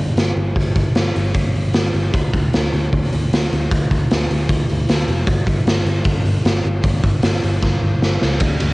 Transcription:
Already playing: picked electric bass G1
0.16 picked electric bass G1, snare, open hi-hat
0.36 picked electric bass G1, open hi-hat
0.56 picked electric bass G1, kick, open hi-hat
0.76 picked electric bass G1, kick, open hi-hat
0.95 picked electric bass G1, snare, open hi-hat
1.16 picked electric bass G1, open hi-hat
1.34 picked electric bass G1, kick, open hi-hat
1.55 picked electric bass G1, open hi-hat
1.74 picked electric bass G1, snare, open hi-hat
1.94 picked electric bass G1, open hi-hat
2.14 picked electric bass D2, kick, open hi-hat
2.33 picked electric bass D2, kick, open hi-hat
2.53 picked electric bass D2, snare, open hi-hat
2.73 picked electric bass D2, open hi-hat
2.93 picked electric bass D2, kick, open hi-hat
3.13 picked electric bass D2, open hi-hat
3.33 picked electric bass D2, snare, open hi-hat
3.53 picked electric bass D2, open hi-hat
3.72 picked electric bass D2, kick, open hi-hat
3.91 picked electric bass D2, kick, open hi-hat
4.11 picked electric bass D2, snare, open hi-hat
4.31 picked electric bass D2, open hi-hat
4.49 picked electric bass D2, kick, open hi-hat
4.69 picked electric bass D2, open hi-hat
4.89 picked electric bass D2, snare, open hi-hat
5.08 picked electric bass F1, open hi-hat
5.27 picked electric bass G1, kick, open hi-hat
5.47 picked electric bass G1, kick, open hi-hat
5.66 picked electric bass G1, snare, open hi-hat
5.85 picked electric bass G1, open hi-hat
6.04 picked electric bass G1, kick, open hi-hat
6.25 picked electric bass G1, open hi-hat
6.45 picked electric bass G1, snare, open hi-hat
6.65 picked electric bass G1, open hi-hat
6.84 picked electric bass G1, kick, open hi-hat
7.04 picked electric bass G1, kick, open hi-hat
7.23 picked electric bass G1, snare, open hi-hat
7.34 snare
7.44 picked electric bass G1, open hi-hat
7.62 picked electric bass G1, kick, snare
7.83 picked electric bass G1
8.01 picked electric bass G1, snare
8.22 picked electric bass C#2, snare
8.40 picked electric bass D2, kick, ride
8.60 picked electric bass D2, ride

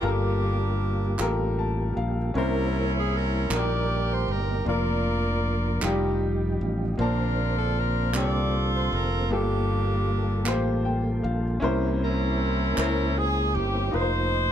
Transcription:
0.01 fingered electric bass G1, grand piano G2 F4 G4 A4 A#4, tonewheel organ G3 A#3 F4 G4, saxophone section A#3
0.05 saxophone section D4 G4, tonewheel organ G4
1.18 fingered electric bass A1, grand piano F4 G4 A4 A#4, clap
1.59 grand piano A5
1.97 fingered electric bass A#1, grand piano F5
2.34 fingered electric bass C2, grand piano C3 C#4 E4 A#4 C5, tonewheel organ A#3 C#4 E4 C5, saxophone section C#4 E4 A#4
2.96 saxophone section G#4
3.15 saxophone section A#4
3.49 fingered electric bass A#1, grand piano A#2 A#3 D#4 F#4 A#4, tonewheel organ G3 A#3 D#4 A#4, clap
3.54 saxophone section G4 A#4 D5
3.58 grand piano G4
4.12 saxophone section C5
4.28 fingered electric bass G1, saxophone section A#4
4.65 fingered electric bass F1, tonewheel organ F3 A#3 D4 A#4, grand piano A#3 D4 F4 A#4, saxophone section F4 A#4 D5
5.81 fingered electric bass F1, tonewheel organ F3 G3 D#4 G4, grand piano G3 D#4 F4 G4, clap
5.87 grand piano G3
6.61 fingered electric bass A1
6.97 fingered electric bass A#1, grand piano A#2 A#3 C4 D4 A5, tonewheel organ D3 A#3 C4 C5, saxophone section D4 F4 A#4
7.58 saxophone section A4
7.78 saxophone section A#4
8.13 fingered electric bass C2, grand piano A#3 C4 D4 G4, saxophone section F4 A4 D5, clap
8.75 saxophone section C5
8.92 fingered electric bass F1, saxophone section A#4
9.30 fingered electric bass G1, grand piano G2 A#3 F4 G4 A4, tonewheel organ G3 A#3 F4 A4, saxophone section A#3 D4 G4
10.44 fingered electric bass A1, grand piano A#3 F4 G4 C5, clap
10.85 grand piano G5
11.23 fingered electric bass A#1, grand piano F5
11.60 fingered electric bass C2, grand piano C3 C#4 E4 A#4 C5, tonewheel organ A#3 C#4 E4 C5
12.02 saxophone section C#4 E4 A#4
12.75 fingered electric bass C#2, grand piano C#4 E4 A#4 C5, saxophone section A#4, clap
13.16 saxophone section G#4
13.55 fingered electric bass G1, saxophone section G4
13.91 fingered electric bass F1, tonewheel organ A#3 D#4 F4 B4, grand piano D#4 F4 A#4 B4, saxophone section C5
13.95 saxophone section D#4
14.00 tonewheel organ C5, grand piano C5

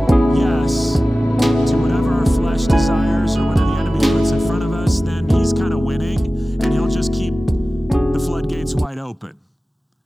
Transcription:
Already playing: tine electric piano C#4 D4 F#4 B4 E5 G#5 A5, string section E4
0.07 analog synth bass A1, string section C#3 E3 A3 B3, tine electric piano B3 C#4 E4, kick, closed hi-hat
0.12 tine electric piano G#4
0.95 analog synth bass A1, kick, closed hi-hat
1.38 tine electric piano B3 C#4 E4, snare, closed hi-hat
1.43 tine electric piano G#4
2.26 analog synth bass F1, kick, closed hi-hat
2.69 analog synth bass F#1, string section F#3, tine electric piano A3 C#4 E4, clean electric guitar B4, kick, closed hi-hat
2.73 tine electric piano G#5
2.92 clean electric guitar A4
3.36 clean electric guitar G#4
3.56 clean electric guitar F#4, kick, closed hi-hat
3.78 clean electric guitar E4
3.99 tine electric piano A3 C#4 E4, snare, closed hi-hat
4.03 tine electric piano G#4
4.45 analog synth bass A1
4.87 analog synth bass F1, kick, closed hi-hat
5.29 analog synth bass F#1, tine electric piano A3 B3 E4, kick, closed hi-hat
5.34 tine electric piano G#4
6.16 kick, closed hi-hat
6.60 tine electric piano A3 B3 E4, closed hi-hat
6.64 tine electric piano F#4, finger snap
7.48 analog synth bass D#1, kick, closed hi-hat
7.90 analog synth bass E1, tine electric piano C#4 D4 F#4, kick, closed hi-hat
7.95 tine electric piano G#4
8.77 kick, closed hi-hat

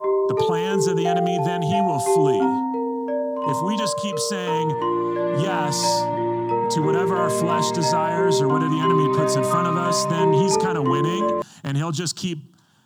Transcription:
Already playing: celesta D#5 A#5 C6
0.04 celesta G4
0.37 celesta A4 A5
0.71 celesta G4
1.05 celesta F5 G5
1.39 celesta A5
1.72 celesta F5 A5
2.06 celesta G4 A5
2.40 celesta C4 A#5
2.74 celesta A#4
3.08 celesta D5
3.37 celesta C6
3.42 celesta A#5 C6
3.78 celesta D5 C6
4.13 celesta A#4
4.47 string section A#2 F3 D4, celesta A#4 A#5
4.81 celesta F4 C6
5.16 celesta D5
5.51 celesta A#5
5.83 celesta D5 A#5
6.17 celesta F4
6.49 string section D#3 G3 A#3, celesta A#4 A#5
6.84 celesta G4
7.16 celesta D#5 C6
7.49 celesta A#5 C6
7.83 celesta D#5 A#5
8.17 celesta G4
8.50 string section C3 G3 D#4, celesta C4 C6
8.83 celesta G4 C6
9.17 celesta D#5
9.50 celesta C6 D#6
9.85 celesta D#5 C6
10.18 celesta G4 A#5
10.51 string section F2 D3 A3, celesta A4 A5
10.86 celesta F4 C6
11.20 celesta D5 C6

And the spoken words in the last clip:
the plans of the enemy, then he will flee. If we just keep saying yes to whatever our flesh desires or whatever the enemy puts in front of us, then he's kind of winning and he'll just keep